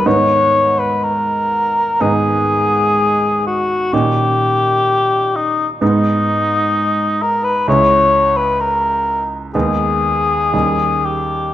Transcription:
<<
  \new Staff \with { instrumentName = "Cor anglais" } { \time 4/4 \key gis \minor \tempo 4 = 63 cis''8. b'16 ais'4 gis'4. fis'8 | g'4. dis'8 dis'4. ais'16 b'16 | cis''8. b'16 ais'8. r16 gis'4. g'8 | }
  \new Staff \with { instrumentName = "Grand piano" } { \time 4/4 \key gis \minor <gis, dis b dis'>2 <gis, dis b dis'>2 | <ais, dis cis' dis'>2 <gis, gis b dis'>2 | <cis, gis cis' e'>2 <dis, gis b dis'>4 <dis, g cis' dis'>4 | }
>>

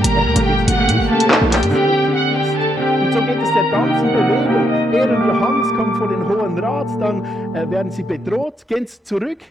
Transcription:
<<
  \new Staff \with { instrumentName = "Violin section" } { \time 4/4 \key g \minor \tempo 4 = 142 <bes' bes''>4 <g' g''>8 <fis'' fis'''>4 <a' a''>4 <g' g''>8 | <g' g''>4 <fis'' fis'''>8 <g' g''>8 <a' a''>8 <g' g''>4. | <bes' bes''>4 <g' g''>8 <fis'' fis'''>4 <g' g''>8 <ees'' ees'''>8 <ees'' ees'''>8 | d'''2. r4 |
r1 | }
  \new Staff \with { instrumentName = "Grand piano" } { \time 4/4 \key g \minor r8. <a bes g'>8. r16 <a bes g'>8 r16 <a bes g'>4~ <a bes g'>16 r16 | <d c' g'>8 r16 <d c' g'>4. r16 <d c' g'>4. | r8. <c bes ees'>8. r16 <c bes ees'>8 r16 <c bes ees'>4~ <c bes ees'>16 r16 | <a bes g'>1~ |
<a bes g'>1 | }
  \new Staff \with { instrumentName = "String section" } { \time 4/4 \key g \minor <bes, g g'>1 | <d c' g'>1 | <ees c' bes'>1 | <bes, g a'>1~ |
<bes, g a'>1 | }
  \new Staff \with { instrumentName = "808-style bass" } { \clef bass \time 4/4 \key g \minor g,,8 d,16 g,,8. g,,8 bes,16 g,,16 r8. bes,,8 g,16 | r1 | r1 | r1 |
r1 | }
  \new DrumStaff \with { instrumentName = "Drums" } \drummode { \time 4/4 hh8. hh16 r8 hh8 hh8. hh16 hc8 <hc hh>16 hh16 | r4 r4 r4 r4 | r4 r4 r4 r4 | r4 r4 r4 r4 |
r4 r4 r4 r4 | }
>>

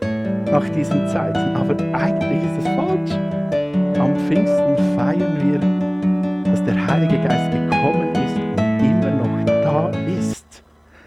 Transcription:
\new Staff \with { instrumentName = "Nylon-string guitar" } { \time 4/4 \key a \major \tempo 4 = 70 << { cis''8 d''8 e''8 fis''8 e''8 g''8 fis''8 e''8 | d''8 cis''8 d''2~ d''8 r8 | e''8 fis''8 gis''8 fis''8 e''4 d''8 cis''8 | } \\ { a,16 g16 <g e'>16 e16 g16 e16 <g e'>16 g16 e16 g16 <g e'>16 e16 g16 e16 <g e'>16 g16 | d16 fis16 <fis d'>16 d'16 fis16 d'16 <fis d'>16 fis16 d'16 fis16 <fis d'>16 d'16 fis16 d'16 <fis d'>16 fis16 | e16 gis16 <gis b>16 b16 gis16 b16 <gis b>16 gis16 a,16 a16 <a cis'>16 e16 a16 e16 <a cis'>16 a16 | } >> }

